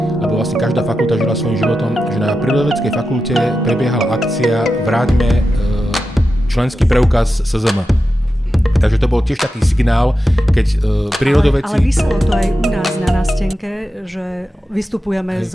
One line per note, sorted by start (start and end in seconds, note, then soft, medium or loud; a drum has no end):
0.00 0.21 D#3 loud
0.00 5.05 D#3 medium
0.00 0.23 F#3 medium
0.00 1.60 F#3 medium
0.00 1.60 A#3 medium
0.00 0.25 F4 medium
0.00 1.60 F4 medium
0.00 1.65 G#4 medium
0.00 0.26 A#4 loud
0.00 0.22 F5 loud
0.21 0.52 D#3 medium
0.21 0.53 F#3 medium
0.21 0.54 F4 medium
0.21 0.54 D#5 medium
0.26 0.54 A#4 medium
0.55 0.75 C#5 medium
0.65 1.17 D#3 medium
0.65 1.18 F#3 medium
0.65 1.19 F4 medium
0.70 1.20 A#4 medium
0.78 0.97 D#5 medium
0.99 1.19 A#4 medium
1.21 1.61 C#5 medium
1.39 1.56 D#3 medium
1.39 1.57 F#3 medium
1.39 1.58 F4 medium
1.44 1.58 C#5 medium
1.61 1.85 D#3 loud
1.61 1.86 G#3 medium
1.61 5.05 G#3 medium
1.61 5.05 B3 medium
1.61 5.05 F#4 medium
1.61 1.86 F#4 medium
1.61 1.94 D#5 loud
1.66 1.87 B4 loud
1.94 2.17 D#3 medium
1.94 2.18 G#3 medium
1.94 2.19 F#4 medium
1.94 2.26 F5 medium
1.99 2.20 B4 medium
2.26 2.35 D#3 medium
2.26 2.36 G#3 medium
2.26 2.36 F#4 medium
2.26 2.48 D#5 medium
2.30 2.37 B4 medium
2.37 2.98 D#3 medium
2.37 2.98 G#3 medium
2.37 2.99 F#4 medium
2.42 3.00 B4 medium
2.50 2.70 D#5 medium
2.71 2.91 F5 medium
2.93 3.34 D#5 medium
3.33 3.57 D#3 loud
3.33 3.58 G#3 medium
3.33 3.59 F#4 medium
3.33 3.67 F5 loud
3.33 swell medium
3.38 3.60 B4 loud
3.67 3.97 D#3 medium
3.67 3.98 G#3 medium
3.67 3.99 F#4 medium
3.67 3.99 D#5 medium
3.72 4.00 B4 medium
4.01 4.21 C#5 medium
4.09 4.62 D#3 medium
4.09 4.63 G#3 medium
4.09 4.64 F#4 medium
4.14 4.65 B4 medium
4.22 4.42 D#5 medium
4.44 4.64 A#4 medium
4.66 5.06 B4 medium
4.85 5.01 D#3 medium
4.85 5.02 G#3 medium
4.85 5.03 F#4 medium
4.90 5.04 B4 medium
5.09 5.30 D#1 loud
5.09 kick loud
5.09 impact medium
5.20 cross-stick loud
5.30 5.75 D#1 loud
5.30 kick medium
5.74 5.84 C#1 loud
5.95 clap loud
6.17 6.58 D#1 loud
6.17 kick medium
6.81 7.02 D#1 loud
6.81 kick loud
6.93 cross-stick medium
7.03 7.55 D#1 loud
7.03 kick loud
7.68 clap loud
7.89 8.52 D#1 loud
7.89 kick medium
8.54 8.75 G#1 loud
8.54 kick loud
8.66 cross-stick medium
8.76 9.10 G#1 loud
8.76 kick loud
9.09 9.29 A#1 loud
9.41 clap loud
9.62 10.24 G#1 loud
9.62 kick medium
10.27 10.48 G#1 loud
10.27 kick loud
10.38 cross-stick loud
10.48 11.01 G#1 loud
10.48 kick medium
11.13 clap loud
11.35 11.55 G#1 loud
11.35 kick medium
11.78 11.99 G#1 loud
11.78 kick medium
11.97 12.20 D#1 loud
11.97 12.20 D#3 medium
11.97 12.21 F#3 loud
11.97 12.22 F4 medium
11.97 12.30 D#5 loud
11.97 kick loud
11.97 closed hi-hat medium
12.02 12.23 A#4 loud
12.11 cross-stick loud
12.21 12.66 D#1 loud
12.21 kick medium
12.21 closed hi-hat medium
12.29 12.53 D#3 medium
12.29 12.54 F#3 medium
12.29 12.55 F4 medium
12.29 12.62 F5 medium
12.34 12.56 A#4 medium
12.43 closed hi-hat medium
12.61 12.75 C#1 loud
12.61 12.71 D#3 medium
12.61 12.71 F#3 medium
12.61 12.72 F4 medium
12.61 12.84 D#5 medium
12.61 closed hi-hat medium
12.66 12.73 G#4 medium
12.73 13.33 D#3 medium
12.73 13.34 F#3 medium
12.73 13.35 F4 medium
12.78 13.36 A#4 medium
12.85 13.05 D#5 medium
12.85 clap loud
12.85 closed hi-hat medium
13.07 13.49 D#1 loud
13.07 13.28 F5 medium
13.07 kick medium
13.07 closed hi-hat medium
13.29 13.53 D#5 medium
13.29 closed hi-hat medium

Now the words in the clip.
lebo vlastne každá fakulta žila svojím životom, že na prírodovedeckej fakulte prebiehala akcia Vráťme uh, členský preukaz SZM Takže to bol tiež taký signál, keď uh, prírodoveci... Ale, ale vyselo to aj u nás na nástenke, že vystupujeme Hej.